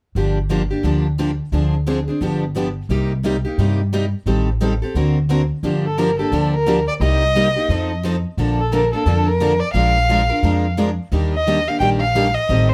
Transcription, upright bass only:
0, 0, Header, 1, 2, 480
1, 0, Start_track
1, 0, Key_signature, -2, "minor"
1, 0, Tempo, 342466
1, 221, Time_signature, 4, 2, 24, 8
1, 17851, End_track
2, 0, Start_track
2, 0, Title_t, "Upright bass"
2, 0, Program_c, 0, 32
2, 212, Note_on_c, 0, 31, 66
2, 984, Note_off_c, 0, 31, 0
2, 1170, Note_on_c, 0, 38, 63
2, 1942, Note_off_c, 0, 38, 0
2, 2129, Note_on_c, 0, 38, 68
2, 2902, Note_off_c, 0, 38, 0
2, 3096, Note_on_c, 0, 31, 73
2, 3866, Note_off_c, 0, 31, 0
2, 4052, Note_on_c, 0, 36, 73
2, 4823, Note_off_c, 0, 36, 0
2, 5017, Note_on_c, 0, 43, 65
2, 5787, Note_off_c, 0, 43, 0
2, 5967, Note_on_c, 0, 33, 71
2, 6741, Note_off_c, 0, 33, 0
2, 6933, Note_on_c, 0, 38, 71
2, 7705, Note_off_c, 0, 38, 0
2, 7889, Note_on_c, 0, 31, 71
2, 8662, Note_off_c, 0, 31, 0
2, 8852, Note_on_c, 0, 38, 70
2, 9624, Note_off_c, 0, 38, 0
2, 9809, Note_on_c, 0, 36, 77
2, 10582, Note_off_c, 0, 36, 0
2, 10773, Note_on_c, 0, 41, 78
2, 11545, Note_off_c, 0, 41, 0
2, 11737, Note_on_c, 0, 34, 76
2, 12508, Note_off_c, 0, 34, 0
2, 12696, Note_on_c, 0, 41, 76
2, 13467, Note_off_c, 0, 41, 0
2, 13649, Note_on_c, 0, 34, 76
2, 14424, Note_off_c, 0, 34, 0
2, 14615, Note_on_c, 0, 41, 70
2, 15388, Note_off_c, 0, 41, 0
2, 15581, Note_on_c, 0, 39, 74
2, 16351, Note_off_c, 0, 39, 0
2, 16542, Note_on_c, 0, 34, 74
2, 17312, Note_off_c, 0, 34, 0
2, 17507, Note_on_c, 0, 33, 77
2, 17851, Note_off_c, 0, 33, 0
2, 17851, End_track
0, 0, End_of_file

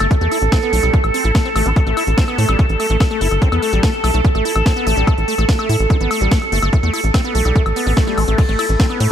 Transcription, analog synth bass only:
0, 0, Header, 1, 2, 480
1, 0, Start_track
1, 0, Key_signature, 0, "minor"
1, 0, Tempo, 413793
1, 125, Time_signature, 4, 2, 24, 8
1, 10573, End_track
2, 0, Start_track
2, 0, Title_t, "Analog synth bass"
2, 0, Program_c, 0, 38
2, 5, Note_on_c, 0, 31, 85
2, 86, Note_off_c, 0, 31, 0
2, 245, Note_on_c, 0, 40, 77
2, 326, Note_off_c, 0, 40, 0
2, 485, Note_on_c, 0, 33, 85
2, 566, Note_off_c, 0, 33, 0
2, 845, Note_on_c, 0, 35, 100
2, 926, Note_off_c, 0, 35, 0
2, 965, Note_on_c, 0, 35, 82
2, 1046, Note_off_c, 0, 35, 0
2, 1205, Note_on_c, 0, 33, 76
2, 1286, Note_off_c, 0, 33, 0
2, 1445, Note_on_c, 0, 33, 89
2, 1526, Note_off_c, 0, 33, 0
2, 1805, Note_on_c, 0, 33, 103
2, 1886, Note_off_c, 0, 33, 0
2, 1925, Note_on_c, 0, 33, 84
2, 2006, Note_off_c, 0, 33, 0
2, 2165, Note_on_c, 0, 33, 76
2, 2246, Note_off_c, 0, 33, 0
2, 2405, Note_on_c, 0, 33, 84
2, 2486, Note_off_c, 0, 33, 0
2, 2765, Note_on_c, 0, 45, 96
2, 2846, Note_off_c, 0, 45, 0
2, 2885, Note_on_c, 0, 33, 85
2, 2966, Note_off_c, 0, 33, 0
2, 3124, Note_on_c, 0, 33, 79
2, 3206, Note_off_c, 0, 33, 0
2, 3365, Note_on_c, 0, 33, 87
2, 3446, Note_off_c, 0, 33, 0
2, 3724, Note_on_c, 0, 31, 97
2, 3806, Note_off_c, 0, 31, 0
2, 3844, Note_on_c, 0, 31, 85
2, 3926, Note_off_c, 0, 31, 0
2, 4085, Note_on_c, 0, 40, 80
2, 4166, Note_off_c, 0, 40, 0
2, 4325, Note_on_c, 0, 33, 86
2, 4406, Note_off_c, 0, 33, 0
2, 4685, Note_on_c, 0, 35, 93
2, 4766, Note_off_c, 0, 35, 0
2, 4805, Note_on_c, 0, 35, 83
2, 4886, Note_off_c, 0, 35, 0
2, 5045, Note_on_c, 0, 33, 77
2, 5126, Note_off_c, 0, 33, 0
2, 5285, Note_on_c, 0, 33, 84
2, 5366, Note_off_c, 0, 33, 0
2, 5645, Note_on_c, 0, 33, 98
2, 5726, Note_off_c, 0, 33, 0
2, 5765, Note_on_c, 0, 33, 81
2, 5846, Note_off_c, 0, 33, 0
2, 6005, Note_on_c, 0, 33, 73
2, 6086, Note_off_c, 0, 33, 0
2, 6244, Note_on_c, 0, 33, 86
2, 6326, Note_off_c, 0, 33, 0
2, 6604, Note_on_c, 0, 45, 92
2, 6686, Note_off_c, 0, 45, 0
2, 6724, Note_on_c, 0, 33, 84
2, 6806, Note_off_c, 0, 33, 0
2, 6965, Note_on_c, 0, 33, 77
2, 7046, Note_off_c, 0, 33, 0
2, 7205, Note_on_c, 0, 33, 85
2, 7286, Note_off_c, 0, 33, 0
2, 7565, Note_on_c, 0, 31, 99
2, 7646, Note_off_c, 0, 31, 0
2, 7684, Note_on_c, 0, 31, 83
2, 7766, Note_off_c, 0, 31, 0
2, 7924, Note_on_c, 0, 40, 82
2, 8006, Note_off_c, 0, 40, 0
2, 8165, Note_on_c, 0, 33, 87
2, 8246, Note_off_c, 0, 33, 0
2, 8524, Note_on_c, 0, 35, 97
2, 8606, Note_off_c, 0, 35, 0
2, 8644, Note_on_c, 0, 35, 87
2, 8726, Note_off_c, 0, 35, 0
2, 8884, Note_on_c, 0, 33, 77
2, 8966, Note_off_c, 0, 33, 0
2, 9124, Note_on_c, 0, 33, 87
2, 9206, Note_off_c, 0, 33, 0
2, 9484, Note_on_c, 0, 33, 97
2, 9566, Note_off_c, 0, 33, 0
2, 9604, Note_on_c, 0, 33, 86
2, 9686, Note_off_c, 0, 33, 0
2, 9844, Note_on_c, 0, 33, 80
2, 9926, Note_off_c, 0, 33, 0
2, 10084, Note_on_c, 0, 33, 86
2, 10166, Note_off_c, 0, 33, 0
2, 10444, Note_on_c, 0, 45, 92
2, 10526, Note_off_c, 0, 45, 0
2, 10573, End_track
0, 0, End_of_file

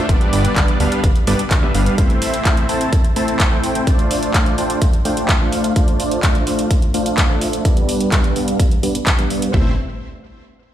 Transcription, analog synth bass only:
0, 0, Header, 1, 2, 480
1, 0, Start_track
1, 0, Key_signature, 0, "minor"
1, 0, Tempo, 472441
1, 93, Time_signature, 4, 2, 24, 8
1, 10903, End_track
2, 0, Start_track
2, 0, Title_t, "Analog synth bass"
2, 0, Program_c, 0, 38
2, 92, Note_on_c, 0, 31, 98
2, 167, Note_off_c, 0, 31, 0
2, 333, Note_on_c, 0, 31, 89
2, 482, Note_off_c, 0, 31, 0
2, 573, Note_on_c, 0, 31, 91
2, 648, Note_off_c, 0, 31, 0
2, 813, Note_on_c, 0, 38, 81
2, 887, Note_off_c, 0, 38, 0
2, 1053, Note_on_c, 0, 31, 80
2, 1127, Note_off_c, 0, 31, 0
2, 1293, Note_on_c, 0, 31, 92
2, 1367, Note_off_c, 0, 31, 0
2, 1533, Note_on_c, 0, 38, 97
2, 1682, Note_off_c, 0, 38, 0
2, 1774, Note_on_c, 0, 31, 101
2, 1922, Note_off_c, 0, 31, 0
2, 9693, Note_on_c, 0, 33, 94
2, 9916, Note_off_c, 0, 33, 0
2, 10903, End_track
0, 0, End_of_file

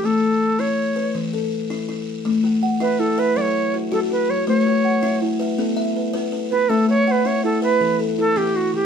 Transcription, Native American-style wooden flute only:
0, 0, Header, 1, 2, 480
1, 0, Start_track
1, 0, Key_signature, 3, "major"
1, 0, Tempo, 369914
1, 51, Time_signature, 12, 3, 24, 8
1, 11484, End_track
2, 0, Start_track
2, 0, Title_t, "Native American-style wooden flute"
2, 0, Program_c, 0, 77
2, 66, Note_on_c, 0, 69, 81
2, 773, Note_on_c, 0, 73, 81
2, 792, Note_off_c, 0, 69, 0
2, 1491, Note_off_c, 0, 73, 0
2, 3651, Note_on_c, 0, 71, 93
2, 3886, Note_on_c, 0, 69, 85
2, 3905, Note_off_c, 0, 71, 0
2, 4140, Note_on_c, 0, 71, 95
2, 4160, Note_off_c, 0, 69, 0
2, 4369, Note_on_c, 0, 74, 87
2, 4388, Note_off_c, 0, 71, 0
2, 4424, Note_on_c, 0, 73, 95
2, 4437, Note_off_c, 0, 74, 0
2, 4849, Note_off_c, 0, 73, 0
2, 5100, Note_on_c, 0, 69, 89
2, 5178, Note_off_c, 0, 69, 0
2, 5339, Note_on_c, 0, 71, 89
2, 5579, Note_on_c, 0, 73, 90
2, 5599, Note_off_c, 0, 71, 0
2, 5810, Note_off_c, 0, 73, 0
2, 5818, Note_on_c, 0, 73, 91
2, 6722, Note_off_c, 0, 73, 0
2, 8438, Note_on_c, 0, 71, 96
2, 8680, Note_on_c, 0, 69, 89
2, 8700, Note_off_c, 0, 71, 0
2, 8926, Note_off_c, 0, 69, 0
2, 8946, Note_on_c, 0, 73, 108
2, 9173, Note_off_c, 0, 73, 0
2, 9173, Note_on_c, 0, 73, 89
2, 9230, Note_on_c, 0, 71, 97
2, 9243, Note_off_c, 0, 73, 0
2, 9422, Note_on_c, 0, 73, 94
2, 9442, Note_off_c, 0, 71, 0
2, 9657, Note_off_c, 0, 73, 0
2, 9663, Note_on_c, 0, 69, 95
2, 9881, Note_off_c, 0, 69, 0
2, 9904, Note_on_c, 0, 71, 105
2, 10344, Note_off_c, 0, 71, 0
2, 10632, Note_on_c, 0, 69, 90
2, 10861, Note_on_c, 0, 67, 94
2, 10880, Note_off_c, 0, 69, 0
2, 11106, Note_on_c, 0, 66, 84
2, 11126, Note_off_c, 0, 67, 0
2, 11339, Note_off_c, 0, 66, 0
2, 11354, Note_on_c, 0, 67, 80
2, 11484, Note_off_c, 0, 67, 0
2, 11484, End_track
0, 0, End_of_file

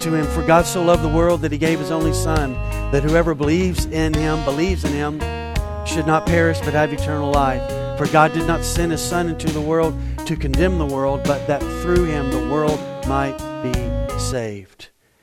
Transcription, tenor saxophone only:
0, 0, Header, 1, 2, 480
1, 0, Start_track
1, 0, Tempo, 710900
1, 635, Time_signature, 9, 3, 24, 8
1, 9676, End_track
2, 0, Start_track
2, 0, Title_t, "Tenor saxophone"
2, 0, Program_c, 0, 66
2, 0, Note_on_c, 0, 59, 84
2, 393, Note_on_c, 0, 58, 85
2, 403, Note_off_c, 0, 59, 0
2, 930, Note_off_c, 0, 58, 0
2, 1112, Note_on_c, 0, 54, 81
2, 1597, Note_on_c, 0, 56, 67
2, 1607, Note_off_c, 0, 54, 0
2, 2316, Note_off_c, 0, 56, 0
2, 2789, Note_on_c, 0, 58, 96
2, 3245, Note_off_c, 0, 58, 0
2, 3518, Note_on_c, 0, 58, 90
2, 3747, Note_on_c, 0, 56, 77
2, 3757, Note_off_c, 0, 58, 0
2, 4231, Note_on_c, 0, 61, 93
2, 4241, Note_off_c, 0, 56, 0
2, 4464, Note_on_c, 0, 58, 79
2, 4474, Note_off_c, 0, 61, 0
2, 4698, Note_on_c, 0, 61, 78
2, 4708, Note_off_c, 0, 58, 0
2, 4938, Note_off_c, 0, 61, 0
2, 4942, Note_on_c, 0, 61, 94
2, 5422, Note_on_c, 0, 59, 92
2, 5432, Note_off_c, 0, 61, 0
2, 5902, Note_off_c, 0, 59, 0
2, 5906, Note_on_c, 0, 59, 81
2, 6424, Note_off_c, 0, 59, 0
2, 7130, Note_on_c, 0, 61, 76
2, 7346, Note_off_c, 0, 61, 0
2, 7371, Note_on_c, 0, 61, 73
2, 7848, Note_on_c, 0, 59, 84
2, 7858, Note_off_c, 0, 61, 0
2, 8561, Note_on_c, 0, 61, 85
2, 8571, Note_off_c, 0, 59, 0
2, 8811, Note_on_c, 0, 63, 82
2, 8821, Note_off_c, 0, 61, 0
2, 9037, Note_off_c, 0, 63, 0
2, 9041, Note_on_c, 0, 63, 74
2, 9281, Note_on_c, 0, 61, 78
2, 9291, Note_off_c, 0, 63, 0
2, 9520, Note_on_c, 0, 59, 73
2, 9531, Note_off_c, 0, 61, 0
2, 9676, Note_off_c, 0, 59, 0
2, 9676, End_track
0, 0, End_of_file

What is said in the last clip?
to him, For God so loved the world that he gave his only Son, that whoever believes in him, believes in him, should not perish but have eternal life. For God did not send his Son into the world to condemn the world, but that through him the world might be saved.